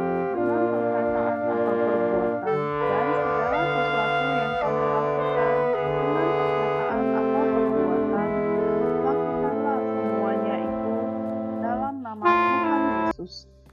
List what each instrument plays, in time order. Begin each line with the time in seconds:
Already playing: baritone saxophone F2, tenor saxophone C4, alto saxophone G4, clarinet F5
0.34 baritone saxophone A#2, tenor saxophone D4, alto saxophone F4, clarinet F5
0.70 tenor saxophone D4, clarinet F5
1.39 baritone saxophone A#2
1.76 tenor saxophone D4, clarinet F5
2.46 baritone saxophone D3, alto saxophone A4
2.80 tenor saxophone B3, alto saxophone B4, clarinet F5
3.17 alto saxophone D5
3.53 baritone saxophone D3, alto saxophone F5
3.89 tenor saxophone B3, clarinet F5
4.61 baritone saxophone D3, tenor saxophone B3, alto saxophone D5, clarinet E5
5.00 tenor saxophone B3, clarinet E5
5.19 alto saxophone C5
5.36 alto saxophone B4
5.74 baritone saxophone D3, alto saxophone G#4
6.13 tenor saxophone B3, clarinet E5
6.90 baritone saxophone C3, tenor saxophone A3, alto saxophone C4, clarinet E5
7.74 alto saxophone D4
8.15 baritone saxophone E2, tenor saxophone G#3, alto saxophone E4, clarinet E5
8.57 alto saxophone A4
8.80 tenor saxophone B3
9.02 alto saxophone G#4
9.48 baritone saxophone A2, tenor saxophone C4, alto saxophone A4, clarinet E5
12.22 baritone saxophone A2, tenor saxophone F4, alto saxophone C5, clarinet A5
12.64 tenor saxophone E4